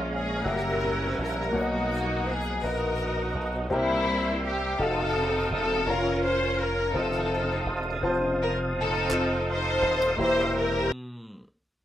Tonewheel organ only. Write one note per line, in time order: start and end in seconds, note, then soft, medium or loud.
0.00 0.44 G#4 medium
0.00 0.44 C#5 soft
0.00 0.43 F5 soft
0.00 1.51 A#5 medium
0.44 1.52 G3 medium
0.44 1.52 E5 medium
0.44 3.66 F#5 soft
1.55 3.69 D#5 medium
3.72 4.78 E5 medium
3.72 4.78 G5 medium
3.72 4.79 C6 medium
4.79 5.86 F#4 medium
4.79 5.86 A4 medium
4.79 10.15 F5 soft
4.79 5.86 D#6 medium
5.87 6.94 C#4 soft
5.87 6.94 A#4 medium
6.96 10.92 C5 medium
6.96 10.15 A5 medium
6.96 10.15 D#6 medium
10.18 10.92 G5 soft
10.18 10.92 A#5 medium
10.18 10.92 E6 medium